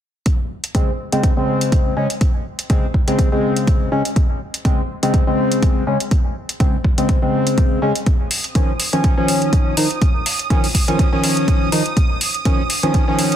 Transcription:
0.26 kick, closed hi-hat
0.64 closed hi-hat
0.75 C#3 G#3 C4, kick, closed hi-hat
1.12 C#3 G#3 C4, closed hi-hat
1.23 kick, closed hi-hat
1.37 C#3 G#3 C4
1.61 closed hi-hat
1.72 kick, closed hi-hat
1.97 C#3 G#3 C#4
2.10 closed hi-hat
2.21 kick, closed hi-hat
2.59 closed hi-hat
2.70 C#3 G#3 C4, kick, closed hi-hat
2.94 kick
3.08 C#3 G#3 C4, closed hi-hat
3.19 kick, closed hi-hat
3.32 C#3 G#3 C4
3.56 closed hi-hat
3.67 kick, closed hi-hat
3.92 C#3 G#3 C#4
4.05 closed hi-hat
4.16 kick, closed hi-hat
4.54 closed hi-hat
4.65 C#3 G#3 C4, kick, closed hi-hat
5.03 C#3 G#3 C4, closed hi-hat
5.14 kick, closed hi-hat
5.27 C#3 G#3 C4
5.52 closed hi-hat
5.63 kick, closed hi-hat
5.87 C#3 G#3 C#4
6.00 closed hi-hat
6.11 kick, closed hi-hat
6.49 closed hi-hat
6.60 C#3 G#3 C4, kick, closed hi-hat
6.84 kick
6.98 C#3 G#3 C4, closed hi-hat
7.09 kick, closed hi-hat
7.22 C#3 G#3 C4
7.47 closed hi-hat
7.58 kick, closed hi-hat
7.82 C#3 G#3 C#4
7.95 closed hi-hat
8.06 D#6, kick, closed hi-hat
8.31 open hi-hat
8.44 closed hi-hat
8.55 D#3 F3 C#4, kick, closed hi-hat
8.80 open hi-hat
8.93 D#3 F3 C#4, closed hi-hat
9.04 kick, closed hi-hat
9.17 D#3 F3 C#4
9.28 open hi-hat
9.42 closed hi-hat
9.53 kick, closed hi-hat
9.77 D#3 F3 D#4, open hi-hat
9.91 closed hi-hat
10.02 kick, closed hi-hat
10.26 open hi-hat
10.39 closed hi-hat
10.50 D#3 F3 C#4, kick, closed hi-hat
10.64 open hi-hat
10.75 kick, open hi-hat
10.88 D#3 F3 C#4, closed hi-hat
10.99 kick, closed hi-hat
11.12 D#3 F3 C#4
11.24 open hi-hat
11.37 closed hi-hat
11.48 kick, closed hi-hat
11.72 D#3 F3 D#4, open hi-hat
11.86 closed hi-hat
11.97 kick, closed hi-hat
12.21 open hi-hat
12.34 closed hi-hat
12.45 D#3 F3 C#4, kick, closed hi-hat
12.70 open hi-hat
12.83 D#3 F3 C#4, closed hi-hat
12.94 kick, closed hi-hat
13.08 D#3 F3 C#4
13.19 open hi-hat
13.32 closed hi-hat

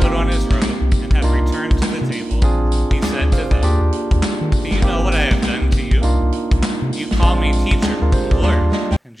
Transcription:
Already playing: F4 A#4
0.01 G#1 A#3 C4 D#4 G4, kick, closed hi-hat, tambourine
0.32 closed hi-hat, tambourine
0.51 kick, snare, closed hi-hat
0.62 C2, snare, clap, closed hi-hat, tambourine
0.81 C2
0.92 kick, closed hi-hat, tambourine
1.11 A#1, kick, closed hi-hat
1.22 C2 A#3 D4 D#4 F4, closed hi-hat, tambourine
1.41 C2
1.52 closed hi-hat
1.71 C2, kick, closed hi-hat
1.82 snare, clap, closed hi-hat, tambourine
2.01 C3
2.12 open hi-hat, tambourine
2.31 A1, closed hi-hat
2.42 A#1 C4 D4 F4 G#4, kick, closed hi-hat, tambourine
2.72 closed hi-hat, tambourine
2.91 kick, closed hi-hat
3.02 D2 G#4 D5, snare, clap, closed hi-hat, tambourine
3.21 D2
3.32 C5 F5, kick, closed hi-hat, tambourine
3.51 C2 G#4 D5, kick, closed hi-hat
3.62 D#2 A#3 D4 F4 G4, closed hi-hat, tambourine
3.81 D#2
3.92 closed hi-hat
4.11 D#2, kick, closed hi-hat
4.22 snare, clap, closed hi-hat, tambourine
4.41 D#3
4.52 kick, open hi-hat, tambourine
4.71 G1, snare, closed hi-hat
4.82 G#1 A#3 C4 D#4 G4, kick, closed hi-hat, tambourine
5.12 closed hi-hat, tambourine
5.31 kick, snare, closed hi-hat
5.42 C2, snare, clap, closed hi-hat, tambourine
5.61 C2
5.72 kick, closed hi-hat, tambourine
5.91 A#1, kick, closed hi-hat
6.02 C2 A#3 D4 D#4 F4, closed hi-hat, tambourine
6.22 C2
6.32 closed hi-hat
6.51 C2, kick, closed hi-hat
6.63 snare, clap, closed hi-hat, tambourine
6.82 C3
6.93 open hi-hat, tambourine
7.11 A1, snare, closed hi-hat
7.22 A#1 G#3 C4 D4 F4, kick, closed hi-hat, tambourine
7.53 closed hi-hat, tambourine
7.71 kick, closed hi-hat
7.83 D2 D4 G#4, snare, clap, closed hi-hat, tambourine
8.02 D2 F4 A#4
8.12 G4 C5, kick, closed hi-hat, tambourine
8.31 C2 G#4 D5, kick, closed hi-hat
8.42 D#2 G3 A#3 D4 F4, snare
8.61 D#2
8.72 D#5, snare
8.91 D#2 G5, snare

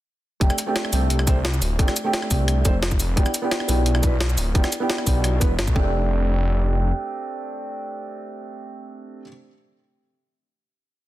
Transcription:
0.40 F1 A3 C4 D4 G4, kick, closed hi-hat
0.50 cross-stick, shaker
0.58 closed hi-hat, shaker
0.66 A3 C4 D4 G4
0.76 snare, closed hi-hat
0.85 cross-stick
0.92 C2 A3 C4 D4 G4, open hi-hat, shaker
1.10 closed hi-hat
1.19 cross-stick
1.26 A3 C4 D4 C5, kick, closed hi-hat, shaker
1.45 snare, closed hi-hat
1.54 shaker
1.62 D1, open hi-hat, shaker
1.78 F1 A3 C4 D4 G4, kick, closed hi-hat
1.88 cross-stick, snare, shaker
1.96 closed hi-hat, shaker
2.04 A3 C4 D4 G4
2.13 snare, closed hi-hat
2.22 cross-stick
2.30 C2 A3 C4 D4 G4, kick, open hi-hat, shaker
2.48 cross-stick, closed hi-hat
2.64 F1 A3 C4 D4 C5, kick, closed hi-hat, shaker
2.83 snare, closed hi-hat
2.91 kick, shaker
3.00 open hi-hat, shaker
3.16 E1 B3 D4 E4 G4, kick, closed hi-hat
3.26 cross-stick, shaker
3.34 closed hi-hat, shaker
3.42 B3 D4 E4 G4
3.51 snare, closed hi-hat
3.60 cross-stick
3.68 B1 B3 D4 E4 G4, open hi-hat, shaker
3.86 closed hi-hat
3.95 cross-stick
4.02 B3 D4 E4 B4, kick, closed hi-hat, shaker
4.21 snare, closed hi-hat
4.29 shaker
4.38 D1, open hi-hat, shaker
4.54 E1 B3 D4 E4 G4, kick, closed hi-hat
4.64 cross-stick, snare, shaker
4.72 closed hi-hat, shaker
4.80 B3 D4 E4 G4
4.90 snare, closed hi-hat
4.98 cross-stick
5.05 B1 B3 D4 E4 G4, kick, open hi-hat, shaker
5.24 cross-stick, closed hi-hat
5.40 E1 B3 D4 E4 B4, kick, closed hi-hat, shaker
5.58 G1, snare, closed hi-hat
5.67 B1, kick, shaker
5.72 F1 A3 C4, kick
5.77 D4 G4

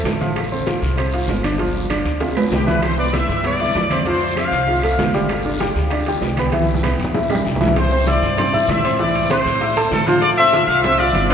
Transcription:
Already playing: A3 A4
0.04 A1, high bongo, low bongo, high conga, high timbale, low timbale, short guiro
0.21 F3 F4, high bongo, high conga, short guiro
0.36 high bongo, high conga, high timbale, long guiro, claves
0.52 C4 C5, high conga
0.66 F4 F5, high bongo, high conga, high timbale, low timbale, short guiro
0.82 C2, high bongo, high conga, short guiro
0.97 C4 C5, high bongo, high conga, high timbale, long guiro, claves
1.13 F4 F5, high bongo, high conga, high timbale
1.28 G1, high bongo, low bongo, high conga, low timbale, short guiro
1.43 D4 D5, high bongo, high conga, high timbale, short guiro, claves
1.58 F3 F4, high bongo, high conga, high timbale, long guiro
1.76 high conga
1.90 D4 D5, high bongo, high conga, high timbale, low timbale, short guiro, claves
2.04 D2, high bongo, high conga, high timbale, short guiro
2.20 F4 F5, high bongo, high conga, high timbale, long guiro
2.31 high bongo
2.35 B3 B4, high conga, low timbale, claves
2.51 C2 G4, low bongo, high conga, low timbale, short guiro
2.67 E3 E4 B4, high conga, low timbale, short guiro
2.73 low bongo
2.82 C5, high bongo, high conga, high timbale, long guiro, claves
2.97 B3 B4 D5, high conga
3.13 E4 E5, high bongo, high conga, high timbale, low timbale, short guiro
3.28 G2, high bongo, high conga, short guiro
3.44 B3 B4 D5, high bongo, high conga, high timbale, long guiro, claves
3.60 E4 E5, high bongo, high conga, high timbale
3.75 F2, high bongo, low bongo, high conga, low timbale, short guiro
3.90 C4 C5, high bongo, high conga, high timbale, short guiro, claves
4.05 F3 F4 C5, high bongo, high conga, high timbale, long guiro
4.21 high conga
4.36 C4 C5 F5, high bongo, high conga, high timbale, low timbale, short guiro, claves
4.52 C2, high bongo, high conga, high timbale, short guiro
4.68 F4 F5, high bongo, high conga, long guiro
4.82 A3 A4, high bongo, high conga, high timbale, claves
4.98 G1, high bongo, low bongo, high conga, high timbale, low timbale, short guiro
5.14 G3 G4, high bongo, high conga, short guiro
5.29 high bongo, high conga, high timbale, long guiro, claves
5.45 D4 D5, high conga
5.60 G4 G5, high bongo, high conga, high timbale, low timbale, short guiro
5.75 D2, high bongo, high conga, short guiro
5.90 D4 D5, high bongo, high conga, high timbale, long guiro, claves
6.06 G4 G5, high bongo, high conga, high timbale
6.21 C2, high bongo, low bongo, high conga, low timbale, short guiro
6.37 B3 B4, high bongo, high conga, high timbale, short guiro, claves
6.52 E3 E4, high bongo, high conga, high timbale, long guiro
6.64 high conga
6.74 low conga
6.83 B3 B4, high bongo, low conga, high timbale, low timbale, short guiro, claves
6.99 E2, high bongo, high timbale, short guiro
7.05 low conga
7.14 E4 E5, high bongo, low conga, long guiro
7.30 G3 G4, high bongo, high timbale, claves
7.35 low conga
7.45 C2, low bongo, short guiro
7.56 low conga
7.61 E3 E4, low bongo, low timbale, short guiro
7.67 low conga
7.76 C5, high bongo, high conga, high timbale, long guiro
7.92 C4 C5 C6, high conga
8.07 E4 D5 E5 E6, high bongo, high conga, high timbale, short guiro
8.22 G2, high bongo, high conga, short guiro
8.37 C4 C5 C6, high bongo, high conga, low conga, high timbale, long guiro
8.53 E4 E5 E6, high bongo, high conga, low conga
8.68 A2 E5, high bongo, low bongo, high conga, high timbale, low timbale, short guiro
8.84 C4 C5 C6, high bongo, high conga, high timbale, short guiro
8.99 E3 E4 D5 E5, high bongo, high conga, long guiro
9.15 high conga, high timbale
9.30 C4 C5 C6, high bongo, high conga, high timbale, short guiro
9.45 A2, high bongo, high conga, short guiro
9.60 E4 E5 E6, high bongo, high conga, high timbale, long guiro
9.76 A3 A4 A5, high bongo, high conga, high timbale
9.91 A2 A4, high bongo, low bongo, high conga, low timbale, short guiro
10.07 F3 F4 C5 F5, high bongo, high conga, high timbale, short guiro
10.21 D5, high bongo, high conga, high timbale, long guiro
10.38 C4 C5 E5 C6
10.53 F4 F5 F6, high bongo, high conga, high timbale, short guiro
10.67 C2 F5, high bongo, high conga, short guiro
10.83 C4 C5 E5 C6, high bongo, high conga, low conga, high timbale, long guiro
10.98 F4 D5 F5 F6, high bongo, high conga
11.13 G1, high bongo, low bongo, high conga, high timbale, short guiro
11.29 D4 B4 D5 D6, high bongo

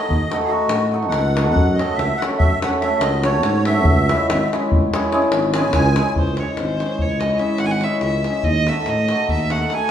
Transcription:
Already playing: D#5
0.01 davul high
0.09 D#2, davul low
0.30 A3 D#4 F#4 A4, davul high
0.41 G#4, davul high
0.47 A3 D#4 F#4
0.51 F#4 A4
0.69 A2, davul high
0.92 A3 D#4 F#4 A4
1.03 davul high
1.09 C#2 F#5, davul high
1.25 davul high
1.35 A3 D#4 F#4 A4, davul high
1.46 F#5, davul high
1.55 F#2, davul low
1.74 D#5
1.79 A3 C#4 F#4 A4, davul high
1.94 C#2 E5
1.99 davul high
2.17 F#5
2.22 A3 C#4 F#4 A4, davul high
2.31 davul high
2.38 F#2 E5, davul low
2.61 A3 C#4 F#4 A4 F#5, davul high
2.73 davul high
2.81 A3 C#4 F#4 A4 E5, davul high
2.99 C#2 D#5, davul high
3.24 A3 C#4 F#4 A4 C#5, davul high
3.33 davul high
3.43 G#2, davul high
3.55 davul high
3.65 A3 C#4 F#4 A4 E5, davul high
3.76 davul high
3.85 C#2, davul low
3.97 davul high
4.09 G#3 C#4 E4 G#4, davul high
4.20 davul high
4.28 G#1 E5, davul high
4.42 davul high
4.53 G#3 C#4 E4 G#4, davul high
4.63 davul high
4.72 C#2, davul low
4.94 G#3 C#4 E4 G#4, davul high
5.03 davul high
5.12 G#3 C#4 E4 G#4, davul high
5.22 davul high
5.31 G#1, davul high
5.42 davul high
5.52 G#3 G#5, davul high
5.57 C#4 E4 G#4
5.64 davul high
5.73 C#2 G#5, davul high, davul low
5.85 davul high
5.96 G#3 C#4 E4 G#4, davul high
6.07 davul high
6.15 C#2 C5, davul low
6.27 davul high
6.37 G#3 C#4 C#5, davul high
6.41 E4 G#4
6.48 davul high
6.57 G#1 C5, davul high
6.69 davul high
6.80 G#3 C#4 E4 G#4, davul high
6.90 davul high
6.99 C#2 C#5, davul low
7.11 davul high
7.20 G#3 C#4 E4 G#4 D#5, davul high
7.38 G#3 C#4 E4 G#4 E5, davul high
7.58 G#1 F#5, davul high
7.66 G#5
7.71 F#5, davul high
7.81 G#3 C#4 E4 G#4 E5, davul high
8.01 C#2 E5, davul high
8.24 G#3 C#4 E4 G#4, davul high
8.43 D#2 D#5, davul low
8.55 davul high
8.67 A3 D#4 F#4 A4 E5, davul high
8.77 davul high
8.86 A2 D#5, davul high
8.98 davul high
9.09 A3 D#4 F#4 A4, davul high
9.19 davul high
9.29 D#2 E5, davul low
9.40 davul high
9.50 A3 D#4 F#4 A4 F#5, davul high
9.70 A3 D#4 F#4 A4 G#5, davul high

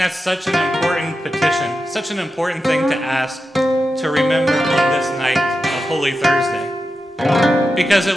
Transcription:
0.47 G4
0.53 F4
0.74 A#4
0.82 G4
1.33 G4
1.42 F4
2.64 C4
2.90 D4
3.55 C4
4.16 C4
4.47 D4 C6
4.53 G5 A#5
4.60 F5
4.65 C5 D5
4.70 G4 A#4
4.78 F4
5.35 F4
5.64 G4
6.24 F4
7.19 A#2 C3
7.25 D3 F3
7.32 G3 A#3
7.38 C4
7.42 D4

